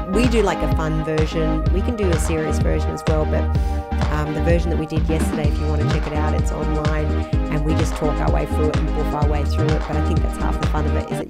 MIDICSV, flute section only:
0, 0, Header, 1, 2, 480
1, 0, Start_track
1, 0, Key_signature, -3, "major"
1, 0, Tempo, 472441
1, 1689, Time_signature, 4, 2, 24, 8
1, 11399, End_track
2, 0, Start_track
2, 0, Title_t, "Flute section"
2, 0, Program_c, 0, 73
2, 0, Note_on_c, 0, 72, 79
2, 0, Note_on_c, 0, 75, 73
2, 0, Note_on_c, 0, 80, 74
2, 0, Note_on_c, 0, 87, 91
2, 1398, Note_off_c, 0, 80, 0
2, 1669, Note_off_c, 0, 72, 0
2, 1689, Note_on_c, 0, 70, 82
2, 1689, Note_on_c, 0, 79, 73
2, 3568, Note_off_c, 0, 75, 0
2, 3568, Note_off_c, 0, 87, 0
2, 3607, Note_on_c, 0, 74, 70
2, 3608, Note_on_c, 0, 86, 87
2, 5238, Note_off_c, 0, 74, 0
2, 5266, Note_off_c, 0, 86, 0
2, 5490, Note_off_c, 0, 70, 0
2, 5490, Note_off_c, 0, 79, 0
2, 5530, Note_on_c, 0, 70, 79
2, 5530, Note_on_c, 0, 87, 86
2, 5531, Note_on_c, 0, 75, 73
2, 5531, Note_on_c, 0, 79, 72
2, 7217, Note_off_c, 0, 70, 0
2, 7430, Note_off_c, 0, 87, 0
2, 7431, Note_off_c, 0, 79, 0
2, 7449, Note_on_c, 0, 72, 81
2, 7449, Note_on_c, 0, 80, 75
2, 7449, Note_on_c, 0, 87, 89
2, 9105, Note_off_c, 0, 80, 0
2, 9349, Note_off_c, 0, 87, 0
2, 9350, Note_off_c, 0, 72, 0
2, 9369, Note_on_c, 0, 70, 83
2, 9369, Note_on_c, 0, 79, 74
2, 9369, Note_on_c, 0, 87, 90
2, 11249, Note_off_c, 0, 75, 0
2, 11270, Note_off_c, 0, 79, 0
2, 11270, Note_off_c, 0, 87, 0
2, 11289, Note_on_c, 0, 62, 80
2, 11289, Note_on_c, 0, 74, 73
2, 11289, Note_on_c, 0, 79, 75
2, 11289, Note_on_c, 0, 86, 95
2, 11399, Note_off_c, 0, 62, 0
2, 11399, Note_off_c, 0, 70, 0
2, 11399, Note_off_c, 0, 74, 0
2, 11399, Note_off_c, 0, 79, 0
2, 11399, Note_off_c, 0, 86, 0
2, 11399, End_track
0, 0, End_of_file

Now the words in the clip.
we do like a fun version. We can do a serious version as well, but um, the version that we did yesterday, if you want to check it out, it's online, and we just talk our way through it and boof our way through it. But I think that's half the fun of it is that